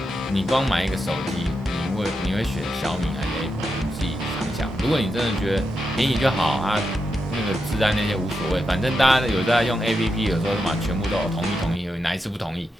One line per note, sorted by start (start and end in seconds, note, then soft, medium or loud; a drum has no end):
0.08 0.23 C2 medium
0.08 0.27 C3 medium
0.08 0.27 G3 medium
0.08 0.28 C4 medium
0.08 open hi-hat medium
0.28 0.43 C2 medium
0.28 0.46 C3 medium
0.28 0.46 G3 medium
0.47 0.62 C2 medium
0.47 0.66 C3 medium
0.47 0.67 G3 medium
0.47 0.67 C4 medium
0.47 snare loud
0.47 open hi-hat medium
0.67 0.82 C2 medium
0.67 0.85 C3 medium
0.67 0.85 G3 medium
0.67 kick medium
0.87 1.02 C2 medium
0.87 1.05 C3 medium
0.87 1.06 G3 medium
0.87 kick loud
0.87 open hi-hat medium
1.05 1.20 C2 medium
1.05 1.25 C3 medium
1.05 1.25 G3 loud
1.05 1.26 C4 loud
1.25 1.40 A1 medium
1.25 1.44 C3 medium
1.25 1.44 G3 medium
1.25 snare loud
1.25 open hi-hat medium
1.46 1.60 C2 medium
1.46 1.64 C3 medium
1.46 1.64 G3 medium
1.46 kick medium
1.66 1.95 C2 medium
1.66 1.84 C3 medium
1.66 1.85 G3 loud
1.66 1.85 C4 loud
1.66 kick loud
1.66 open hi-hat medium
1.86 2.03 C3 medium
1.86 2.03 G3 medium
2.04 2.19 C2 medium
2.04 2.23 C3 medium
2.04 2.23 G3 medium
2.04 2.24 C4 medium
2.04 snare loud
2.04 open hi-hat medium
2.24 2.39 C2 medium
2.24 2.42 C3 medium
2.24 2.42 G3 medium
2.24 kick medium
2.44 2.59 C2 medium
2.44 2.61 C3 medium
2.44 2.61 G3 medium
2.44 kick loud
2.44 open hi-hat medium
2.63 2.78 C2 medium
2.63 2.81 C3 medium
2.63 2.82 G3 medium
2.63 2.82 C4 medium
2.82 2.97 C2 medium
2.82 3.01 C3 medium
2.82 3.01 G3 medium
2.82 snare loud
2.82 open hi-hat medium
3.02 3.17 C2 medium
3.02 3.20 C3 medium
3.02 3.20 G3 medium
3.02 kick medium
3.22 3.37 D1 medium
3.22 3.40 D2 medium
3.22 3.41 A2 loud
3.22 3.41 D3 medium
3.22 kick loud
3.22 open hi-hat medium
3.41 3.56 D1 medium
3.41 3.60 D2 medium
3.41 3.60 A2 medium
3.61 3.75 D1 medium
3.61 3.80 D2 medium
3.61 3.80 A2 medium
3.61 3.81 D3 medium
3.61 snare loud
3.61 open hi-hat medium
3.81 3.96 D1 medium
3.81 3.98 D2 medium
3.81 3.99 A2 medium
3.81 kick medium
4.01 4.15 D1 medium
4.01 4.19 D2 medium
4.01 4.19 A2 medium
4.01 kick loud
4.01 open hi-hat medium
4.20 4.34 D1 medium
4.20 4.38 D2 medium
4.20 4.39 A2 medium
4.20 4.39 D3 loud
4.39 4.54 B1 medium
4.39 4.57 D2 medium
4.39 4.58 A2 medium
4.39 snare loud
4.39 open hi-hat medium
4.59 4.74 D1 medium
4.59 4.76 D2 medium
4.59 4.77 A2 medium
4.59 kick medium
4.79 5.08 D1 medium
4.79 4.97 D2 medium
4.79 4.97 A2 loud
4.79 4.98 D3 loud
4.79 kick loud
4.79 open hi-hat medium
4.98 5.15 D2 medium
4.98 5.16 A2 medium
5.16 5.32 D1 medium
5.16 5.35 D2 medium
5.16 5.36 A2 medium
5.16 5.36 D3 medium
5.16 snare loud
5.16 open hi-hat medium
5.37 5.52 D1 medium
5.37 5.55 D2 medium
5.37 5.55 A2 medium
5.37 kick medium
5.56 5.72 D1 medium
5.56 5.74 D2 medium
5.56 5.74 A2 medium
5.56 kick loud
5.56 open hi-hat medium
5.75 5.90 D1 medium
5.75 5.93 D2 medium
5.75 5.94 A2 medium
5.75 5.95 D3 medium
5.95 6.11 D1 medium
5.95 6.13 D2 medium
5.95 6.13 A2 medium
5.95 snare loud
5.95 open hi-hat medium
6.15 6.30 G1 medium
6.15 6.34 G2 medium
6.15 6.34 D3 medium
6.15 6.34 G3 loud
6.15 kick loud
6.34 6.49 G1 medium
6.34 6.53 G2 medium
6.34 6.53 D3 medium
6.34 6.54 G3 loud
6.34 open hi-hat medium
6.53 6.68 G1 medium
6.53 6.72 G2 medium
6.53 6.72 D3 medium
6.72 6.88 G1 medium
6.72 6.93 G2 medium
6.72 6.93 D3 loud
6.72 6.93 G3 loud
6.72 open hi-hat medium
6.77 snare loud
6.94 7.09 G1 medium
6.94 7.11 G2 medium
6.94 7.12 D3 medium
6.94 kick loud
7.13 7.28 G1 medium
7.13 7.31 G2 medium
7.13 7.31 D3 medium
7.13 kick loud
7.13 open hi-hat medium
7.32 7.47 G1 medium
7.32 7.51 G2 medium
7.32 7.51 D3 medium
7.32 7.51 G3 loud
7.50 7.66 E1 medium
7.50 7.70 G2 medium
7.50 7.71 D3 medium
7.50 open hi-hat medium
7.54 snare loud
7.72 7.87 G1 medium
7.72 7.90 G2 medium
7.72 7.90 D3 medium
7.72 kick medium
7.91 8.21 G1 medium
7.91 8.10 G2 medium
7.91 8.10 D3 loud
7.91 8.10 G3 loud
7.91 kick loud
7.91 open hi-hat medium
8.11 8.29 G2 medium
8.11 8.29 D3 medium
8.29 8.44 G1 medium
8.29 8.49 G2 medium
8.29 8.49 D3 medium
8.29 8.49 G3 medium
8.29 snare loud
8.29 open hi-hat medium
8.50 8.65 G1 medium
8.50 8.68 G2 medium
8.50 8.68 D3 medium
8.50 kick medium
8.70 8.84 G1 medium
8.70 8.87 G2 medium
8.70 8.88 D3 medium
8.70 kick loud
8.70 open hi-hat medium
8.89 9.04 G1 medium
8.89 9.07 G2 medium
8.89 9.08 D3 medium
8.89 9.08 G3 loud
9.09 9.23 G1 medium
9.09 9.27 G2 medium
9.09 9.27 D3 medium
9.09 snare loud
9.09 open hi-hat medium
9.28 9.43 A1 medium
9.28 9.47 A2 medium
9.28 9.47 E3 medium
9.28 9.47 A3 medium
9.28 kick loud
9.48 9.62 A1 medium
9.48 9.66 A2 medium
9.48 9.66 E3 medium
9.48 9.67 A3 medium
9.48 open hi-hat medium
9.66 9.81 A1 medium
9.66 9.85 A2 medium
9.66 9.85 E3 medium
9.85 10.00 A1 medium
9.85 10.05 A2 medium
9.85 10.05 E3 medium
9.85 10.05 A3 medium
9.85 snare loud
9.85 open hi-hat medium
10.06 10.21 A1 medium
10.06 10.24 A2 medium
10.06 10.24 E3 medium
10.06 kick medium
10.25 10.40 A1 medium
10.25 10.43 A2 medium
10.25 10.43 E3 medium
10.25 kick loud
10.25 open hi-hat medium
10.44 10.59 A1 medium
10.44 10.63 A2 medium
10.44 10.63 E3 medium
10.44 10.64 A3 loud
10.64 10.78 G1 medium
10.64 10.82 A2 medium
10.64 10.83 E3 medium
10.64 snare loud
10.64 open hi-hat medium
10.84 10.99 A1 medium
10.84 11.02 A2 medium
10.84 11.02 E3 medium
10.84 kick medium
11.04 11.33 A1 medium
11.04 11.22 A2 medium
11.04 11.23 E3 medium
11.04 11.22 A3 medium
11.04 kick loud
11.04 open hi-hat medium
11.23 11.41 A2 medium
11.23 11.41 E3 medium
11.42 11.58 A1 medium
11.42 11.61 A2 medium
11.42 11.61 E3 medium
11.42 11.62 A3 medium
11.42 snare loud
11.42 open hi-hat medium
11.62 11.76 A1 medium
11.62 11.76 A2 medium
11.62 11.76 E3 medium
11.62 kick medium